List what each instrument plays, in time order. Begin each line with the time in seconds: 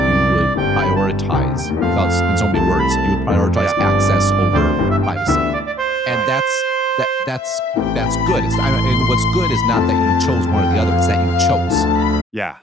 Already playing: double bass C2, grand piano C2 C3 D3 G3 C4 G4, bandoneon D5
0.55 double bass G1, grand piano G1 G2 D3 G3 C4, bandoneon G5
0.60 grand piano G4
0.82 bandoneon B5
0.96 bandoneon A5
1.32 double bass C2, grand piano C2 C3 D3 G3 C4 G4
1.56 double bass D#2, bandoneon G5
1.64 grand piano D2
1.70 grand piano D#2
1.77 grand piano E2
1.81 double bass F2, grand piano F2 F3 A3 C4 A4, bandoneon F5
2.53 double bass C2, grand piano C2 C3 F3 A3 C4, bandoneon A5
2.57 grand piano A4
2.79 bandoneon B5
2.91 bandoneon A5
3.29 double bass F2, grand piano F2 F3 A3 C4 A4
3.56 bandoneon D5
3.77 double bass G1, grand piano G1 G2 F3 C4 D4
3.81 grand piano G4
4.53 double bass D2, grand piano D2 D3 F3 C4 D4 G4, bandoneon C5
4.78 double bass G1, grand piano G1 G2 E3 B3 D4 G4
4.91 bandoneon E5
5.03 bandoneon G5
5.16 bandoneon F5
5.27 double bass D2, grand piano D2 D3 E3 B3 D4 G4, bandoneon E5
5.53 bandoneon D5
5.66 bandoneon D5
5.78 bandoneon C5
7.28 violin section E5
7.76 double bass A1, grand piano A1 A2 E3 A3 C4 G4, violin section G5
8.03 violin section B5
8.27 violin section A5
8.54 violin section C6
9.50 violin section B5
9.74 double bass F2, grand piano F2 F3 A3 C4, violin section A5
9.78 grand piano A4
10.51 violin section G5
10.75 violin section F5
11.25 violin section F5
11.70 grand piano D2 D3 F3 A3 D4, double bass D2, violin section A5
11.74 grand piano A4
11.98 violin section B5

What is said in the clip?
you would prioritize without in so many words, you would prioritize yeah. access over privacy, and right. that's that that's that's good. It's and what's good is not that you chose one or the other; it's that you chose. Yeah,